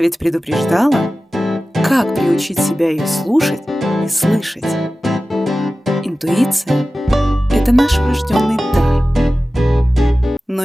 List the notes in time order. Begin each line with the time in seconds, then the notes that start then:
0.52 A2 E3 G3 C4 E4 A4
0.93 A2 E3 G3 C4 E4 A4
1.33 A2 E3 G3 C4 E4 A4
1.76 A2 E3 G3 C4 E4 A4
2.01 G3 C4 E4 A4
2.17 D3 G3 C4 D4 G4
2.57 D3 G3 C4 D4 G4
2.99 D3 G3 C4 D4 G4
3.41 D3 G3 C4 D4 G4
3.68 C4 D4 G4
3.81 A2 E3 G3 C4 E4 A4
4.23 A2 E3 G3 C4 E4 A4
4.62 A2 E3 G3 C4 E4 A4
5.03 A2 E3 G3 C4 E4 A4
5.30 G3 C4 E4 A4
5.46 D3 G3 C4 D4 G4
5.86 D3 G3 C4 D4 G4
6.28 D3 G3 C4 D4 G4
6.70 D3 G3 C4 D4 G4
6.95 C4 D4 G4
7.08 G1 D3 F#3 B3 D4 G4
7.13 D5
7.50 D3 F#3 B3 D4 G4
7.78 B4
7.91 D2 D3 F#3 B3 D4 G4
8.32 D3 F#3 B3 D4 G4 A4
8.59 B3 D4 G4 G#4
8.73 E1 E3 B3 D4 G#4 B4
9.15 E3 B3 D4 G#4 B4
9.54 B1 E3 B3 D4 G#4 B4
9.97 E3 B3 D4 G#4 B4
10.23 B3 D4 G#4